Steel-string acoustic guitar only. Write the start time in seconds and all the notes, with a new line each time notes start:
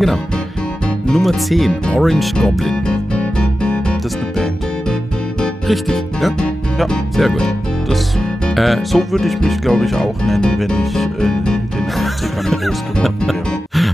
0.06 D#3 F#3 C#4 D#4 A#4
0.31 D#3 F#3 C#4 D#4 A#4
0.57 D#3 F#3 C#4 D#4 A#4
0.82 D#3 F#3 C#4 D#4 A#4
1.07 D#3 F#3 C#4 D#4 A#4
1.33 D#3 F#3 C#4 D#4 A#4
1.58 D#3 F#3 C#4 D#4 A#4
1.83 D#3 F#3 C#4 D#4 A#4
2.10 F3 G#3 C#4 F4 A#4
2.35 F3 G#3 C#4 F4 A#4
2.60 F3 G#3 C#4 F4 A#4
2.85 F3 G#3 C#4 F4 A#4
3.10 F3 G#3 C#4 F4 A#4
3.35 F3 G#3 C#4 F4 A#4
3.60 F3 G#3 C#4 F4 A#4
3.85 F3 G#3 C#4 F4 A#4
4.11 F3 C4 D#4 A4
4.36 F3 C4 D#4 A4
4.62 F3 C4 D#4 A4
4.86 F3 C4 D#4 A4
5.11 F3 C4 D#4 A4
5.38 F3 C4 D#4 A4
5.62 F3 C4 D#4 A4
5.88 F3 C4 D#4 A4
6.13 D#3 F#3 C#4 D#4 A#4
6.38 D#3 F#3 C#4 D#4 A#4
6.64 D#3 F#3 C#4 D#4 A#4
6.89 D#3 F#3 C#4 D#4 A#4
7.14 F3 G#3 C#4 F4 A#4
7.39 F3 G#3 C#4 F4 A#4
7.64 F3 C4 D#4 A4
7.90 F3 C4 D#4 A4
8.14 F3 G#3 C#4 F4 A#4
8.42 F3 G#3 C#4 F4 A#4
8.66 F3 G#3 C#4 F4 A#4
8.91 F3 G#3 C#4 F4 A#4
9.17 F3 G#3 C#4 F4 A#4
9.42 F3 G#3 C#4 F4 A#4
9.68 F3 G#3 C#4 F4 A#4
9.93 F3 G#3 C#4 F4 A#4
10.19 F3 G#3 C#4 F4 A#4
10.43 F3 G#3 C#4 F4 A#4
10.69 F3 G#3 C#4 F4 A#4
10.94 F3 G#3 C#4 F4 A#4
11.20 F3 G#3 C#4 F4 A#4
11.46 F3 G#3 C#4 F4 A#4
11.71 F3 G#3 C#4 F4 A#4
11.95 F3 G#3 C#4 F4 A#4
12.21 D#3 F#3 C#4 D#4 A#4
12.45 D#3 F#3 C#4 D#4 A#4
12.71 D#3 F#3 C#4 D#4 A#4
12.95 D#3 F#3 C#4 D#4 A#4
13.20 D#3 F#3 C#4 D#4 A#4
13.45 D#3 F#3 C#4 D#4 A#4